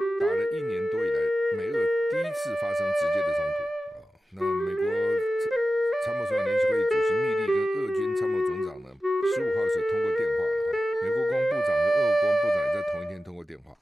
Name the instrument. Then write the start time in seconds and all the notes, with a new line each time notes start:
clarinet
0.00 G4
0.20 A#4
0.51 A#4
0.59 A4
0.98 A#4
1.54 A4
1.73 A#4
2.13 C5
2.24 D#5
2.30 D5
4.41 F#4
4.59 G4
4.78 A#4
5.18 A4
5.51 C5
5.56 A#4
5.93 D5
6.31 C5
6.38 D5
6.46 C5
6.72 A#4
6.91 A4
7.48 G4
7.88 F#4
9.03 F#4
9.22 G4
9.32 C5
9.39 A#4
9.78 A4
10.15 A#4
10.73 A4
10.94 A#4
11.32 C5
11.51 D5